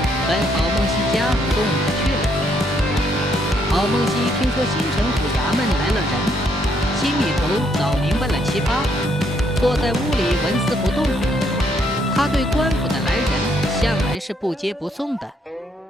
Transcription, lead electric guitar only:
Already playing: G5
0.23 E5
0.58 E5
1.52 B4
1.87 D5
2.24 E5
2.43 D5
2.79 C5
2.92 A4
2.99 B4
3.35 B4
3.53 A4
3.70 G4
7.23 C5
7.41 B4
7.76 E5
7.97 D5
8.14 B4
8.31 B4
8.67 A4
8.85 B4
10.14 D5
10.33 C5
10.54 D5
10.72 E5
10.89 D5
11.07 C5
11.23 C5
11.61 D5
11.80 E5
13.07 C5
13.28 B4
13.65 E5
13.83 D5
14.00 B4

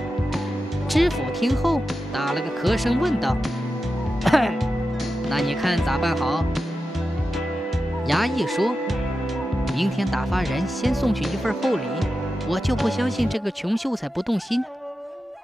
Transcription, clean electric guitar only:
Already playing: G3 B3 D4 F#4 B4
1.11 B3 D4 F#4 B4
2.28 D4 F#4 B4
2.66 B2 E3 A3 E4 F#4 B4
4.22 A3 E4 F#4 B4
5.38 A3 E4 F#4 B4
5.77 E3 G3 D4 E4 B4
7.33 G3 D4 E4 B4
8.50 D4 E4 B4
8.89 C3 G3 B3 E4
10.46 C3 G3 B3 E4
11.62 G3 B3 E4
12.01 G2 D3 F#3 B3 D4

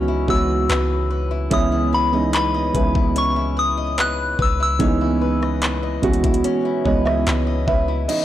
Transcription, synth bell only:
Already playing: C#6
0.30 E6
1.53 D#6
1.94 B5
2.35 B5
3.18 C#6
3.59 D#6
4.00 F#6
4.42 E6
4.63 E6

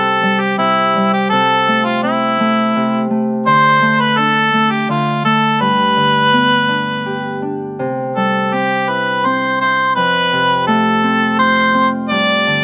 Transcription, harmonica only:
Already playing: A4
0.41 G4
0.59 E4
1.13 G4
1.30 A4
1.85 F4
2.03 E4
3.47 C5
4.00 B4
4.17 A4
4.71 G4
4.90 F4
5.25 A4
5.60 B4
8.16 A4
8.53 G4
8.89 B4
9.26 C5
9.61 C5
9.96 B4
10.67 A4
11.39 C5
12.09 D5

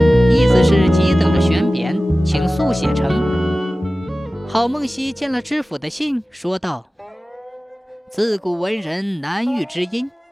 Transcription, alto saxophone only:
Already playing: A#4
0.39 B4
0.69 G4
0.76 G#4
3.10 F#4
3.84 A4
4.09 C#5
4.26 A#4
4.34 B4
4.83 A#4

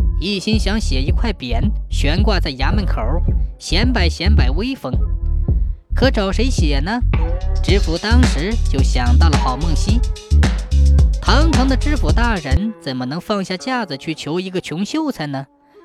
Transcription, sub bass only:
Already playing: E1
0.53 D1
0.80 D1
1.08 D1
1.50 D1
1.91 E1
2.33 F#1
2.60 E1
2.73 F#1
3.01 D1
3.70 D1
3.83 D2
3.98 D2
4.25 D2
4.38 D1
4.93 E1
5.21 D1
5.48 D1
5.90 D1
6.31 D1
6.73 E1
7.01 F#1
7.13 E1
7.41 C#1
7.69 D1
8.11 D2
8.51 D1
8.93 D1
9.06 D2
9.61 D1
9.89 D1
10.31 D2
10.71 C#2
11.26 A1
11.69 F#1
11.81 D1
11.96 C#1
12.09 D1
12.51 D2

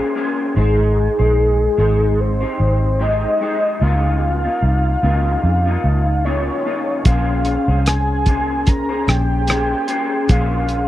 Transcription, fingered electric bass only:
0.57 G#1
1.19 A#1
1.78 G#1
2.60 G#1
3.82 C#2
4.62 C2
5.03 C#2
5.44 F2
5.84 C#2
7.05 A#1
7.68 C2
9.08 A#1
10.29 A#1

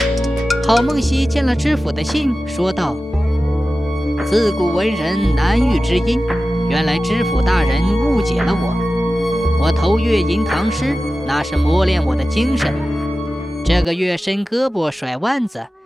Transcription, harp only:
Already playing: A#2 F3 A#3 C#4 F4 A#4
0.11 A#3
0.24 C#4
0.63 C#4
0.77 F4
0.90 A3
1.03 D4
1.42 A4
1.56 D3
1.69 E4
1.82 D4
1.95 D4
2.21 D4
2.34 D5
2.61 A3
2.87 D4
3.27 A4
3.40 D3
3.53 E4
3.66 D4
3.79 D4
4.06 D4
4.19 D5
4.45 A3
4.71 D4
5.11 A4
5.24 A#2
5.37 C#4
5.50 A#3
5.63 A#3
5.90 A#3
6.03 A#4
6.29 F3
6.56 A#3
6.95 F4
7.08 A#2
7.21 C#4
7.35 A#3
7.48 A#3
7.74 A#3
7.87 A#4
8.13 F3
8.40 A#3
8.66 A#3
8.79 A#4
8.92 A#3
9.05 C#4
9.19 C#4
9.32 A3
9.58 D4
9.71 D5
9.97 A3
10.11 D4
10.24 D4
10.63 A4
10.77 D3
10.90 E4
11.03 D4
11.42 D4
11.56 D5
11.82 A3
11.95 D4
12.08 D4
12.48 A4
12.61 D3
12.74 E4
12.87 D4
13.27 D4
13.40 D5
13.66 F3
13.79 A#3

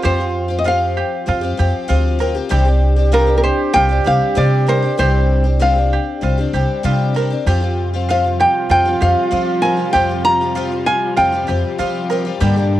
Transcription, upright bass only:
0.04 F2
1.28 F2
1.59 F2
1.90 D2
2.52 C2
3.75 C2
4.06 C2
4.37 C3
4.99 C2
6.22 C2
6.53 C2
6.84 C3
7.46 F2
8.70 F2
9.02 F2
9.32 F3
9.95 F2
11.18 F2
11.49 F2
11.79 F3
12.41 G2

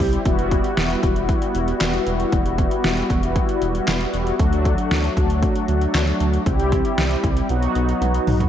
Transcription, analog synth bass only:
0.00 C2
0.26 E1
0.77 E1
1.03 E1
1.55 E1
1.81 E1
2.07 E1
2.32 E1
2.85 E1
3.10 E1
3.62 E1
3.88 E1
4.14 E1
4.40 D2
4.91 D2
5.17 D2
5.69 D2
5.95 D2
6.20 D2
6.46 C2
6.98 C2
7.24 C2
7.50 B1
7.76 B1
8.01 B1
8.27 B1

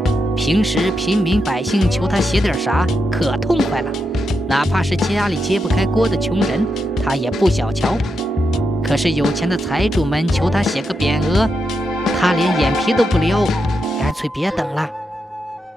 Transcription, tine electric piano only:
0.05 A#3 B3 D#4 F#4
0.12 C#4
0.77 A#3 C#4 D#4 F4
0.85 F#4
2.53 A#3 C#4 D#4 F#4
2.88 A#3 C#4 D#4 F4
3.59 A#3 C#4 D#4 G4
3.67 G#4
5.35 A#3 C#4 D#4 F#4
5.70 A#3 B3 D#4 F#4
5.77 C#4
6.41 A#3 C#4 D#4 F#4
6.49 G#4
8.17 A#3 C#4 D#4 F#4
8.53 A#3 C4 D#4 F4
8.60 C#4
9.23 A#3 C#4 D#4 G#4
11.00 A3 C4 D4 F4
12.06 A3 C4 D4 E4
12.14 F4
13.82 A3 C4 D4 F4

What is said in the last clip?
平时平民百姓求他写点啥，可痛快了。哪怕是家里揭不开锅的穷人，他也不小瞧。可是有钱的财主们求他写个匾额，他连眼皮都不撩，干脆别等了。